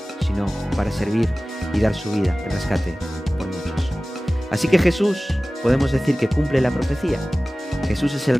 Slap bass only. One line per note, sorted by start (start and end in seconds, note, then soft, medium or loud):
0.47 0.78 F#1 loud
0.86 0.93 F#1 medium
0.97 1.06 F#1 loud
1.23 1.32 G#1 loud
1.62 1.77 D#2 medium
1.87 1.95 G#1 loud
2.50 2.59 G#1 medium
2.64 2.71 F#1 medium
3.01 3.17 D#2 medium
3.27 3.35 G#1 loud
3.65 3.80 D#2 medium
3.91 3.98 G#1 loud
4.67 4.74 G#2 medium
5.30 5.38 C#2 loud
5.69 5.84 G#1 medium
5.94 6.01 C#2 loud
6.57 6.65 C#2 medium
6.70 6.78 B1 medium
7.08 7.24 G#1 loud
7.33 7.42 B1 loud
7.72 7.87 F#1 medium
7.98 8.05 B1 loud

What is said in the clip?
sino para servir y dar su vida en rescate por muchos. Así que Jesús podemos decir que cumple la profecía. Jesús es el